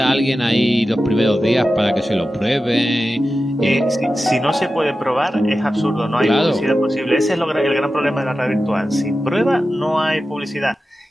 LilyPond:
<<
  \new Staff \with { instrumentName = "Upright piano" } { \time 3/4 \key des \major \tempo 4 = 68 r4 <f' bes'>16 <aes' c''>16 <bes' des''>16 <c'' ees''>16 <des'' f''>8 r8 | r4 <bes' des''>16 <c'' ees''>16 <des'' f''>16 <ees'' ges''>16 <des'' aes''>8 r8 | r4 <ees' aes'>16 <ges' bes'>16 <aes' c''>8 <ees' aes'>8 <aes' des''>8~ | <aes' des''>2~ <aes' des''>8 r8 | }
  \new Staff \with { instrumentName = "Upright piano" } { \clef bass \time 3/4 \key des \major des,8 aes,8 des8 f4. | ges,8 des8 bes8 des'4. | aes,8 ees8 aes8 c4. | des,8 aes,8 des8 f4. | }
>>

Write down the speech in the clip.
a alguien ahí los primeros días para que se lo prueben. Eh, si, no se pueden probar, es absurdo, no hay publicidad posible. Ese es el gran problema de la red virtual. Sin prueba, no hay publicidad